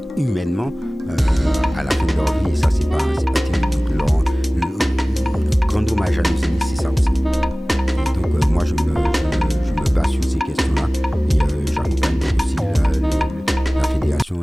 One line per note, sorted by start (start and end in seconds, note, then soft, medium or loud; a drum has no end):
0.10 0.26 D#4 medium
0.28 0.45 F4 medium
0.46 0.62 C4 medium
0.64 0.81 C4 medium
0.82 0.99 A#3 medium
1.00 1.17 C4 loud
1.18 1.71 C2 loud
1.18 1.35 C4 loud
1.18 kick loud
1.18 closed hi-hat medium
1.18 crash loud
1.18 impact medium
1.28 low woodblock medium
1.36 1.54 D#4 medium
1.36 closed hi-hat soft
1.46 1.67 D#4 medium
1.54 1.65 C5 loud
1.54 closed hi-hat medium
1.64 low woodblock medium
1.72 1.90 G3 loud
1.90 2.44 C2 loud
1.90 2.08 C5 medium
1.90 snare loud
1.90 closed hi-hat medium
2.00 low woodblock medium
2.08 2.25 D#4 loud
2.08 snare medium
2.18 2.40 D#4 medium
2.26 2.43 D#4 loud
2.26 closed hi-hat medium
2.26 low woodblock medium
2.44 3.16 D2 medium
2.44 2.62 F4 loud
2.63 2.80 C4 medium
2.63 kick loud
2.63 closed hi-hat medium
2.63 low woodblock medium
2.81 2.97 D4 medium
2.81 closed hi-hat soft
2.90 3.17 G4 loud
2.99 3.16 C4 loud
2.99 closed hi-hat medium
2.99 low woodblock medium
3.17 3.52 C2 loud
3.17 3.34 D#4 medium
3.27 low woodblock medium
3.35 3.46 C5 loud
3.35 snare loud
3.35 closed hi-hat medium
3.53 4.06 A#1 loud
3.53 3.71 G3 loud
3.53 snare medium
3.63 low woodblock medium
3.72 3.89 C5 medium
3.72 closed hi-hat medium
3.90 4.06 D#4 loud
3.99 low woodblock medium
4.08 4.60 C2 loud
4.08 4.24 D#4 loud
4.08 kick loud
4.08 closed hi-hat medium
4.26 4.43 F4 loud
4.26 closed hi-hat soft
4.26 low woodblock medium
4.44 4.61 C4 medium
4.44 closed hi-hat medium
4.62 4.78 D4 medium
4.62 low woodblock medium
4.80 5.33 C2 loud
4.80 4.97 C4 loud
4.80 snare loud
4.80 closed hi-hat medium
4.98 5.15 D#4 medium
4.98 snare medium
4.98 low woodblock medium
5.16 5.27 C5 loud
5.16 closed hi-hat medium
5.26 low woodblock medium
5.34 6.05 D2 medium
5.34 5.51 G3 loud
5.52 5.69 C5 medium
5.52 kick loud
5.52 closed hi-hat medium
5.62 low woodblock medium
5.70 5.86 D#4 loud
5.70 closed hi-hat soft
5.88 6.05 D#4 loud
5.88 closed hi-hat medium
5.98 low woodblock medium
6.06 6.77 C2 loud
6.06 6.24 F4 loud
6.06 closed hi-hat soft
6.24 6.42 C4 medium
6.24 snare loud
6.24 closed hi-hat medium
6.24 low woodblock medium
6.43 6.60 A#3 medium
6.43 snare medium
6.61 6.77 G3 medium
6.61 closed hi-hat medium
6.61 low woodblock medium
6.79 6.95 C2 medium
6.79 6.96 D#4 medium
6.97 7.50 C2 loud
6.97 7.14 C4 loud
6.97 kick loud
6.97 closed hi-hat medium
7.07 low woodblock soft
7.15 7.32 D#4 medium
7.15 closed hi-hat soft
7.25 7.46 D#4 medium
7.33 7.43 C5 loud
7.33 closed hi-hat medium
7.43 low woodblock medium
7.51 7.68 G3 loud
7.69 8.22 C2 loud
7.69 7.86 C5 medium
7.69 snare loud
7.69 closed hi-hat medium
7.79 low woodblock medium
7.87 8.04 D#4 loud
7.87 snare medium
7.97 8.02 C4 medium
8.05 8.11 C4 medium
8.05 8.22 D#4 loud
8.05 closed hi-hat medium
8.05 low woodblock medium
8.24 8.94 D2 medium
8.24 8.41 F4 loud
8.42 8.59 C4 medium
8.42 kick loud
8.42 closed hi-hat medium
8.42 low woodblock medium
8.60 8.76 D4 medium
8.60 closed hi-hat soft
8.78 8.95 C4 loud
8.78 closed hi-hat medium
8.78 low woodblock medium
8.96 9.30 C2 loud
8.96 9.13 D#4 medium
8.96 9.17 F4 medium
9.05 low woodblock medium
9.14 9.24 C5 loud
9.14 snare loud
9.14 closed hi-hat medium
9.24 9.29 D#4 medium
9.32 9.85 A#1 medium
9.32 9.49 G3 loud
9.32 9.38 D#4 medium
9.32 snare medium
9.41 low woodblock medium
9.50 9.67 C5 medium
9.50 closed hi-hat medium
9.68 9.84 D#4 loud
9.78 low woodblock medium
9.86 10.39 C2 loud
9.86 10.02 D#4 loud
9.86 kick loud
9.86 closed hi-hat medium
10.04 10.21 F4 loud
10.04 closed hi-hat soft
10.04 low woodblock medium
10.22 10.39 C4 medium
10.22 closed hi-hat medium
10.40 10.56 D4 medium
10.40 low woodblock medium
10.58 11.11 C2 loud
10.58 10.75 C4 loud
10.58 snare loud
10.58 closed hi-hat medium
10.76 10.93 D#4 medium
10.76 snare medium
10.76 low woodblock medium
10.94 11.05 C5 loud
10.94 closed hi-hat medium
11.04 low woodblock medium
11.12 11.83 D2 medium
11.12 11.30 G3 loud
11.30 11.48 C5 medium
11.30 kick loud
11.30 closed hi-hat medium
11.40 low woodblock medium
11.49 11.65 D#4 loud
11.49 closed hi-hat soft
11.67 11.83 D#4 loud
11.67 closed hi-hat medium
11.76 low woodblock medium
11.85 12.56 C2 loud
11.85 12.02 F4 loud
11.85 closed hi-hat soft
11.91 closed hi-hat soft
11.97 closed hi-hat soft
12.03 12.20 C4 medium
12.03 snare loud
12.03 closed hi-hat medium
12.03 low woodblock medium
12.21 12.37 D4 medium
12.21 snare soft
12.21 closed hi-hat soft
12.24 snare soft
12.26 snare soft
12.28 kick medium
12.28 snare soft
12.39 12.56 C4 medium
12.39 closed hi-hat medium
12.39 low woodblock medium
12.57 12.74 G2 medium
12.57 12.74 D#4 medium
12.57 closed hi-hat soft
12.75 13.28 C2 loud
12.75 12.92 C4 loud
12.75 kick loud
12.75 closed hi-hat medium
12.85 low woodblock medium
12.93 13.10 D#4 medium
12.93 closed hi-hat soft
13.03 13.24 D#4 medium
13.12 13.22 C5 loud
13.12 closed hi-hat medium
13.21 low woodblock medium
13.30 13.47 G3 loud
13.48 14.00 C2 loud
13.48 13.65 C5 medium
13.48 snare loud
13.48 closed hi-hat medium
13.57 low woodblock medium
13.66 13.82 D#4 loud
13.66 snare medium
13.75 13.97 D#4 medium
13.84 14.00 D#4 medium
13.84 closed hi-hat medium
13.84 low woodblock medium
14.02 14.22 D2 medium
14.02 14.19 F4 loud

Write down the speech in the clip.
humainement à la fin de leur vie et ça c'est pas c'est pas terrible donc leur, grand hommage à nos aînés c'est ça aussi et donc, euh, moi, je me, je, me, je me base sur ces questions-là. Et euh, j'accompagne donc aussi la, la fédération,